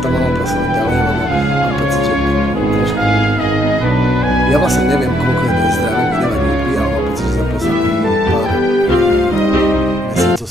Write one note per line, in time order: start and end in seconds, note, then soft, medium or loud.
0.02 0.40 E1 medium
0.02 0.40 E2 medium
0.02 0.45 B2 medium
0.02 0.44 E3 medium
0.02 0.45 G3 medium
0.02 0.44 E4 medium
0.02 0.46 E4 medium
0.02 0.44 B4 medium
0.02 0.46 B4 medium
0.24 0.65 G3 medium
0.24 0.65 E4 medium
0.43 0.82 E1 medium
0.43 0.82 E2 medium
0.43 1.28 B2 medium
0.43 1.28 E3 medium
0.43 0.85 B4 medium
0.43 0.86 G5 medium
0.43 0.89 G5 medium
0.43 0.88 G5 medium
0.48 1.29 G3 medium
0.48 1.29 E4 medium
0.66 1.07 G3 medium
0.66 1.07 E4 medium
0.85 1.23 E1 medium
0.85 1.24 E1 medium
0.85 1.24 E2 medium
0.85 1.30 A4 medium
0.85 1.27 F#5 medium
0.85 1.29 F#5 medium
0.90 1.31 F#5 medium
1.08 1.29 G3 medium
1.08 1.29 E4 medium
1.28 1.66 C#2 medium
1.28 1.70 G#2 medium
1.28 1.71 F3 medium
1.28 1.48 G#3 medium
1.28 1.70 G#3 medium
1.28 1.70 C#4 medium
1.28 1.48 F4 medium
1.28 1.71 G#4 medium
1.28 1.70 F5 medium
1.28 1.73 F5 medium
1.28 1.71 F5 medium
1.49 1.90 G#3 medium
1.49 1.90 F4 medium
1.71 2.08 C#2 medium
1.71 2.54 G#2 medium
1.71 2.54 F3 medium
1.71 2.53 G#3 medium
1.71 2.53 C#4 medium
1.71 2.55 F4 medium
1.71 2.26 C#5 medium
1.71 2.54 C#5 loud
1.71 2.56 C#5 medium
1.91 2.32 G#3 medium
1.91 2.33 F4 medium
2.13 2.50 C#2 medium
2.33 2.54 G#3 medium
2.33 2.54 F4 medium
2.54 2.92 G#1 medium
2.54 3.37 G#2 medium
2.54 2.92 G#2 medium
2.54 3.37 D#3 medium
2.54 2.96 B3 medium
2.54 3.25 B3 medium
2.54 3.25 D#4 medium
2.54 2.96 G#4 medium
2.54 2.97 G#4 medium
2.75 3.16 B3 medium
2.75 3.16 D#4 medium
2.97 3.34 G#1 medium
2.97 3.34 G#2 medium
2.97 3.38 G#4 medium
2.97 3.39 F5 medium
2.97 3.41 F5 loud
2.97 3.40 F5 medium
3.17 3.58 B3 medium
3.17 3.58 D#4 medium
3.39 3.76 G#1 medium
3.39 3.76 G#2 medium
3.39 3.80 G#2 medium
3.39 3.81 D#3 medium
3.39 3.81 B3 medium
3.39 3.82 D#4 medium
3.39 3.80 G#4 medium
3.39 3.81 D#5 medium
3.59 3.79 B3 medium
3.59 3.80 D#4 medium
3.80 4.18 B1 medium
3.80 4.63 F#2 medium
3.80 4.18 B2 medium
3.80 4.63 F#3 medium
3.80 4.00 B3 medium
3.80 4.64 B3 medium
3.80 4.00 D4 medium
3.80 4.65 D4 medium
3.80 4.24 D4 medium
3.80 4.22 B4 loud
3.80 4.25 B4 loud
3.80 4.24 B4 medium
4.01 4.43 B3 medium
4.01 4.43 D4 medium
4.22 4.60 B1 medium
4.22 4.61 B2 medium
4.22 4.64 B4 medium
4.22 4.65 G#5 medium
4.22 4.67 G#5 loud
4.22 4.65 G#5 medium
4.45 4.86 B3 medium
4.45 4.86 D4 medium
4.64 5.02 B1 medium
4.64 5.06 F#2 medium
4.64 5.03 B2 medium
4.64 5.06 F#3 medium
4.64 5.07 B3 medium
4.64 5.07 D4 medium
4.64 5.07 B4 medium
4.64 5.06 F#5 medium
4.64 4.95 F#5 medium
4.64 5.08 F#5 medium
4.87 5.07 B3 medium
4.87 5.07 D4 medium
5.06 5.44 E1 medium
5.06 5.45 E1 medium
5.06 5.45 E2 medium
5.06 5.37 G2 medium
5.06 5.37 E3 medium
5.06 5.49 B3 medium
5.06 5.50 E4 medium
5.06 5.49 E4 medium
5.06 5.48 B4 medium
5.06 5.49 B4 medium
5.29 5.69 G3 medium
5.29 5.68 E4 medium
5.48 5.86 E1 medium
5.48 5.87 E1 medium
5.48 5.87 E2 medium
5.48 6.33 G2 medium
5.48 6.32 E3 medium
5.48 5.91 B3 medium
5.48 6.33 E4 medium
5.48 5.91 B4 medium
5.48 5.91 G5 medium
5.48 5.90 G5 loud
5.48 5.91 G5 medium
5.70 6.11 G3 medium
5.70 6.10 E4 medium
5.90 6.29 E1 medium
5.90 6.29 E2 medium
5.90 6.34 A3 medium
5.90 6.13 A4 medium
5.90 6.12 F#5 medium
5.90 6.14 F#5 medium
5.90 6.13 F#5 medium
6.11 6.33 G3 medium
6.11 6.33 E4 medium
6.11 6.22 E5 medium
6.11 6.23 E5 medium
6.15 6.19 G4 medium
6.22 6.34 F#4 medium
6.22 6.33 D5 medium
6.22 6.27 D5 medium
6.22 6.28 D5 medium
6.32 6.71 C#2 medium
6.32 6.74 G#2 medium
6.32 6.71 C#3 medium
6.32 6.74 F3 medium
6.32 6.53 G#3 medium
6.32 6.75 G#3 medium
6.32 6.74 C#4 medium
6.32 6.54 F4 medium
6.32 6.75 C#5 medium
6.32 6.73 C#5 medium
6.32 6.76 C#5 medium
6.37 6.77 F4 medium
6.54 6.95 G#3 medium
6.54 6.95 F4 medium
6.74 7.14 C#2 medium
6.74 7.18 G#2 medium
6.74 7.14 C#3 medium
6.74 7.18 F3 medium
6.74 7.18 G#3 medium
6.74 7.18 C#4 medium
6.74 6.96 C#5 medium
6.74 6.85 C#5 medium
6.74 6.98 C#5 medium
6.79 6.98 F4 medium
6.95 7.18 G#3 soft
6.95 7.20 B3 medium
6.95 7.18 F4 medium
6.95 7.18 G#4 medium
6.95 7.20 G#4 medium
6.95 7.19 G#4 medium
7.16 7.57 B1 medium
7.16 7.40 F#2 medium
7.16 7.57 B2 medium
7.16 7.40 F#3 medium
7.16 7.38 A3 soft
7.16 7.40 A3 medium
7.16 7.38 D#4 medium
7.16 7.62 D#4 medium
7.16 7.41 D#4 medium
7.16 7.61 A#4 medium
7.40 7.61 A3 soft
7.40 7.61 D#4 medium
7.61 7.70 E1 medium
7.61 7.69 E2 medium
7.61 8.43 E3 medium
7.61 8.43 G3 medium
7.61 8.01 A3 medium
7.61 7.81 B3 medium
7.61 8.01 E4 medium
7.61 7.82 G4 medium
7.61 8.43 B4 medium
7.61 8.01 E5 medium
7.61 8.02 E5 medium
7.83 7.92 E1 medium
7.83 7.91 E2 medium
7.83 7.91 G3 medium
7.83 7.91 E4 medium
8.03 8.13 E1 medium
8.03 8.12 E2 medium
8.03 8.11 E3 medium
8.03 8.46 G3 medium
8.03 8.12 B3 medium
8.03 8.45 A4 loud
8.03 8.45 A5 medium
8.03 8.48 A5 loud
8.03 8.47 A5 medium
8.25 8.34 E1 medium
8.25 8.34 E2 medium
8.25 8.45 B3 medium
8.25 8.45 G4 medium
8.45 8.54 E1 medium
8.45 8.55 E2 medium
8.45 8.67 E3 medium
8.45 8.88 G3 medium
8.45 8.54 G3 medium
8.45 8.88 B3 medium
8.45 8.54 E4 medium
8.45 8.89 G4 loud
8.45 8.91 B4 medium
8.45 8.88 G5 medium
8.45 8.89 G5 medium
8.68 8.89 D3 medium
8.88 8.97 C2 loud
8.88 8.98 C2 loud
8.88 9.30 C3 medium
8.88 9.29 G3 medium
8.88 9.32 A3 medium
8.88 9.09 C4 medium
8.88 9.30 F4 loud
8.88 9.09 G4 medium
8.88 9.32 C5 medium
8.88 9.30 F5 medium
8.88 9.31 F5 loud
9.10 9.18 C2 medium
9.10 9.18 G3 medium
9.10 9.18 D#4 medium
9.30 9.39 C2 medium
9.30 9.40 C2 medium
9.30 10.13 C3 medium
9.30 9.40 D#3 medium
9.30 10.13 G3 medium
9.30 10.15 G3 medium
9.30 9.40 C4 medium
9.30 9.93 D#4 loud
9.30 10.14 C5 loud
9.30 9.93 D#5 medium
9.30 9.94 D#5 medium
9.51 9.60 C2 loud
9.51 9.72 C4 loud
9.51 9.72 G4 loud
9.73 9.81 C2 medium
9.73 9.81 G3 medium
9.73 9.81 D#4 medium
10.15 10.24 F1 loud
10.15 10.23 F2 loud
10.15 10.36 C3 medium
10.15 10.36 F3 loud
10.15 10.36 A3 medium
10.15 10.36 C4 loud
10.15 10.36 F4 loud
10.15 10.36 A4 loud
10.15 10.36 C5 medium
10.15 10.36 F5 loud
10.15 10.36 F5 medium
10.15 10.36 F5 loud